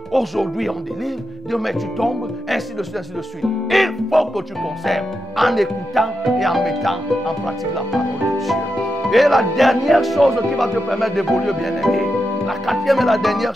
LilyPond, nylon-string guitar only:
\new Staff \with { instrumentName = "Nylon-string guitar" } { \time 3/4 \key d \minor \tempo 4 = 107 << { r8 e'4 c''4 a'8 | <f d' a' c''>8 d'4 c''4 a'8 | <a c' fis' c''>8 c'4 c''4. | \key g \major r8 b'4. b8 d'8~ |
d'8 b'4. b8 d'8 | r8 g'4. b8 e'8 | r8 g'4. b8 e'8 | <g b d' b'>8 b'4. b8 d'8 | } \\ { f,4 f4 c4 | bes,4 f4 f4 | d4 a4 e8 fis8 | g,4 g4 d4 |
g,4 g4 d4 | g,4 g4 g,4 | g,4 g4 g,4 | g,4 g4 d4 | } >> }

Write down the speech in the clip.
Aujourd'hui, on délivre. Demain, tu tombes. Ainsi de suite, ainsi de suite. Il faut que tu conserves en écoutant et en mettant en pratique la parole de Dieu. Et la dernière chose qui va te permettre d'évoluer, bien-aimé, la quatrième et la dernière